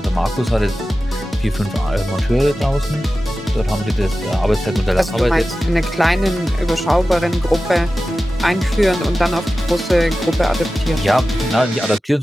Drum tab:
HH |xxo-xxoxxxoxxxox|xxoxxxoxxxoxxxox|xxoxxxo-xxoxxxo-|xxoxxxoxxxoxxxox|
SD |o---o---o---o---|o---o---o---o---|o---o---o---o---|o-o-o-o-o-o-o-o-|
BD |o---o---o---o---|o---o---o---o---|o---o---o---o---|o---o---o---o---|

HH |xxoxxxoxxxoxxxox|xxo-xxoxxxo-xxox|xxoxxxoxxxox----|
SD |o-o-o-o-o-o-o-o-|oooooooooooooooo|oooooooooooo-ooo|
BD |o---o---o---o---|o---o---o---o---|o---o---o-------|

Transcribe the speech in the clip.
der Markus hat jetzt vier, fünf äh, Monteure draußen, dort haben die das äh, Arbeitszeitmodell Also du erarbeitet. meinst in einer kleinen, überschaubaren Gruppe einführen und dann auf die große Gruppe adaptieren. Ja, na, nicht adaptieren,